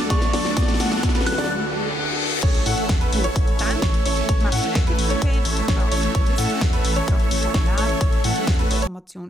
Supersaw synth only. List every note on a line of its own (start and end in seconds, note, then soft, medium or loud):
0.10 0.30 F#3 medium
0.10 0.30 A3 medium
0.10 0.30 D4 medium
0.10 0.30 A4 medium
0.10 0.30 D5 loud
0.33 0.54 F#3 medium
0.33 0.54 A3 medium
0.33 0.54 D4 medium
0.33 0.54 A4 medium
0.33 0.54 D5 loud
0.57 0.76 F#3 medium
0.57 0.76 A3 medium
0.57 0.77 D4 medium
0.57 0.76 A4 medium
0.57 0.76 D5 loud
0.80 1.12 F#3 medium
0.80 1.12 A3 medium
0.80 1.12 D4 medium
0.80 1.12 A4 medium
0.80 1.12 F#5 medium
1.15 1.35 F#3 medium
1.15 1.35 A3 medium
1.15 1.35 D4 medium
1.15 1.35 A4 medium
1.15 1.35 B4 medium
1.38 1.50 F#3 medium
1.38 1.50 A3 medium
1.38 1.50 D4 medium
1.38 1.50 A4 medium
1.38 1.50 D5 medium
2.43 2.63 E3 medium
2.43 2.63 A3 medium
2.43 2.63 C#4 medium
2.43 2.63 A4 medium
2.43 2.63 C#5 loud
2.66 2.98 E3 medium
2.66 2.98 A3 medium
2.66 2.98 C#4 medium
2.66 2.98 A4 medium
2.66 2.98 F#5 medium
3.01 3.21 E3 medium
3.01 3.21 A3 medium
3.01 3.21 C#4 medium
3.01 3.21 A4 medium
3.01 3.21 B4 medium
3.24 3.80 E3 medium
3.24 3.80 A3 medium
3.24 3.80 C#4 medium
3.24 3.79 A4 medium
3.24 3.79 C#5 medium
3.82 4.02 E3 medium
3.82 4.02 A3 medium
3.82 4.02 C#4 medium
3.82 4.02 A4 medium
3.82 4.02 C#5 loud
4.06 4.26 E3 medium
4.06 4.26 A3 medium
4.06 4.26 C#4 medium
4.06 4.26 A4 medium
4.06 4.26 C#5 loud
4.29 4.49 E3 medium
4.29 4.49 A3 medium
4.29 4.49 C#4 medium
4.29 4.49 A4 medium
4.29 4.49 C#5 loud
4.52 4.84 E3 medium
4.52 4.84 A3 medium
4.52 4.84 C#4 medium
4.52 4.84 A4 medium
4.52 4.84 F#5 medium
4.87 5.07 E3 medium
4.87 5.07 A3 medium
4.87 5.07 C#4 medium
4.87 5.07 A4 medium
4.87 5.07 B4 medium
5.10 5.66 E3 medium
5.10 5.66 A3 medium
5.10 5.66 C#4 medium
5.10 5.66 A4 medium
5.10 5.66 C#5 loud
5.68 5.88 E3 loud
5.68 5.88 A3 medium
5.68 5.88 C#4 medium
5.68 5.88 A4 medium
5.68 5.88 C#5 loud
5.92 6.12 E3 medium
5.92 6.12 A3 medium
5.92 6.12 C#4 medium
5.92 6.12 A4 medium
5.92 6.12 C#5 loud
6.15 6.35 E3 medium
6.15 6.35 A3 medium
6.15 6.35 C#4 medium
6.15 6.35 A4 medium
6.15 6.35 C#5 loud
6.38 6.70 E3 medium
6.38 6.70 A3 medium
6.38 6.70 C#4 medium
6.38 6.70 A4 medium
6.38 6.70 F#5 medium
6.73 6.93 E3 medium
6.73 6.93 A3 medium
6.73 6.93 C#4 medium
6.73 6.93 A4 medium
6.73 6.93 B4 medium
6.96 7.52 E3 medium
6.96 7.52 A3 medium
6.96 7.52 C#4 medium
6.96 7.52 A4 medium
6.96 7.52 C#5 loud
7.54 7.74 E3 medium
7.54 7.74 A3 medium
7.54 7.74 C#4 medium
7.54 7.74 A4 medium
7.54 7.74 C#5 loud
7.78 7.98 E3 medium
7.78 7.98 A3 medium
7.78 7.98 C#4 medium
7.78 7.98 A4 medium
7.78 7.98 C#5 loud
8.01 8.21 E3 medium
8.01 8.21 A3 medium
8.01 8.21 C#4 medium
8.01 8.21 A4 medium
8.01 8.21 C#5 loud
8.24 8.56 E3 medium
8.24 8.56 A3 medium
8.24 8.56 C#4 medium
8.24 8.56 A4 medium
8.24 8.56 F#5 medium
8.59 8.79 E3 medium
8.59 8.79 A3 medium
8.59 8.79 C#4 medium
8.59 8.79 A4 medium
8.59 8.79 B4 medium
8.82 8.87 E3 medium
8.82 8.87 A3 medium
8.82 8.87 C#4 medium
8.82 8.87 A4 medium
8.82 8.87 C#5 loud